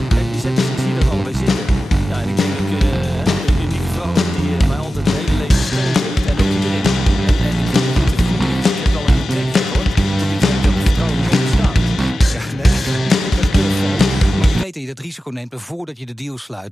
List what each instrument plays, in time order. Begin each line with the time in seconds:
0.11 fingered electric bass A#2, kick, open hi-hat
0.34 open hi-hat
0.44 fingered electric bass C3
0.56 snare, open hi-hat
0.78 fingered electric bass C3, open hi-hat
1.02 kick, open hi-hat
1.12 fingered electric bass G2
1.25 open hi-hat
1.34 fingered electric bass C2
1.47 snare, open hi-hat
1.69 fingered electric bass C2, kick, open hi-hat
1.91 fingered electric bass G1, kick, open hi-hat
2.14 open hi-hat
2.25 fingered electric bass G2
2.37 snare, open hi-hat
2.59 fingered electric bass G2, open hi-hat
2.81 kick, open hi-hat
2.92 fingered electric bass F1
3.03 open hi-hat
3.26 fingered electric bass G1, snare, open hi-hat
3.48 fingered electric bass F1, kick, open hi-hat
3.71 open hi-hat
3.93 open hi-hat
4.04 fingered electric bass F2
4.16 snare, open hi-hat
4.38 fingered electric bass F2, open hi-hat
4.60 fingered electric bass G1, kick, open hi-hat
4.72 fingered electric bass D2
4.83 open hi-hat
4.95 fingered electric bass G1
5.05 snare, open hi-hat
5.28 fingered electric bass G1, kick, open hi-hat
5.50 fingered electric bass C2, kick, crash
5.72 fingered electric bass C3, crash
5.85 snare
5.94 snare, crash
6.17 kick, crash
6.28 kick
6.39 fingered electric bass G2, kick, crash
6.62 crash
6.84 fingered electric bass C2, snare, crash
7.06 fingered electric bass G2, kick, crash
7.17 fingered electric bass G2
7.29 kick, crash
7.39 fingered electric bass A#1
7.52 crash
7.65 snare
7.73 fingered electric bass C3, snare, crash
7.96 fingered electric bass C2, kick, crash
8.07 kick
8.19 fingered electric bass A#1, kick, crash
8.40 fingered electric bass C2, crash
8.64 snare, crash
8.86 kick, crash
9.08 fingered electric bass C2, kick, crash
9.29 fingered electric bass C3, crash
9.54 snare, crash
9.75 kick, crash
9.86 kick
9.97 fingered electric bass G2, kick, crash
10.20 crash
10.41 fingered electric bass C2, snare, crash
10.64 fingered electric bass G2, kick, crash
10.75 fingered electric bass G2
10.86 kick, crash
10.97 fingered electric bass A#1
11.09 crash
11.22 snare
11.31 fingered electric bass C3, snare, crash
11.53 fingered electric bass C2, kick, crash
11.64 kick
11.76 fingered electric bass A#1, kick, crash
11.98 fingered electric bass C2, crash
12.21 kick, crash
12.65 fingered electric bass C2, kick, crash
12.87 fingered electric bass C3, crash
13.10 snare, crash
13.32 kick, crash
13.43 kick
13.54 fingered electric bass G2, kick, crash
13.77 crash
13.99 fingered electric bass C2, snare, crash
14.21 fingered electric bass G2, kick, crash
14.32 fingered electric bass G2
14.44 kick, crash
14.55 fingered electric bass A#1